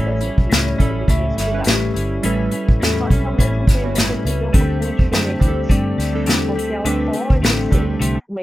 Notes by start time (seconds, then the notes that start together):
Already playing: A1 A2 G3 C#4 E4 A4 C#5
0.21 G3 C#4 E4, closed hi-hat
0.38 B1, kick
0.50 C#2 A2 G3 C#4 E4, snare, closed hi-hat
0.78 A1 G3 C#4 E4 A4, kick, closed hi-hat
1.08 C#2 A2 G3 C#4 E4 E5, kick, closed hi-hat
1.37 G1 G3 C#4 E4 E5, snare, closed hi-hat
1.52 G3 C#4 E4 B4
1.64 A1 A2 G3 C#4 G4, snare, closed hi-hat
1.69 E4
1.94 G1 G3 C#4 E4, closed hi-hat
2.22 A1 A2 G3 C#4 E4 A4 B4, closed hi-hat
2.51 G3 C#4 E4, closed hi-hat
2.69 A1, kick
2.80 E2 A2 G3 C#4 E4 A4, snare, closed hi-hat
3.09 B1 G3 C4 C#4 E4 A4 C#5, kick, closed hi-hat
3.16 C#4
3.39 A1 A2 G3 C#4 E4, kick, closed hi-hat
3.67 G1 G3 C#4 E4, kick, snare, closed hi-hat
3.82 G3 C#4 E4 F#4
3.95 A2 G3 C#4 E4 B4, snare, closed hi-hat
4.25 C#2 G3 C#4 E4, closed hi-hat
4.52 D2 D3 G3 A3 C4 D4 G4 A4 C5, kick, closed hi-hat
4.82 A3 C4 G4, closed hi-hat
4.99 E2, kick
5.12 F#2 D3 A3 C4 G4 C5, snare, closed hi-hat
5.39 D2 G3 A3 C4 D4 G4, kick, closed hi-hat
5.48 A4
5.69 G2 D3 A3 C4 G4 D5, kick, closed hi-hat
5.98 D2 A3 C4 G4, snare, closed hi-hat
6.13 G3 C4 D4 A4
6.26 E2 D3 A3 C4 G4 A4, snare, closed hi-hat
6.56 D2 A3 C4 G4, closed hi-hat
6.84 D2 D3 G3 A3 C4 D4 G4 A4 B4, closed hi-hat
7.13 A3 C4 G4, closed hi-hat
7.30 D2, kick
7.42 A1 D3 A3 C4 G4 A4, snare, closed hi-hat
7.70 D2 G3 A3 C4 D4 G4 A4, kick, closed hi-hat
8.00 C2 D3 A3 C4 G4, closed hi-hat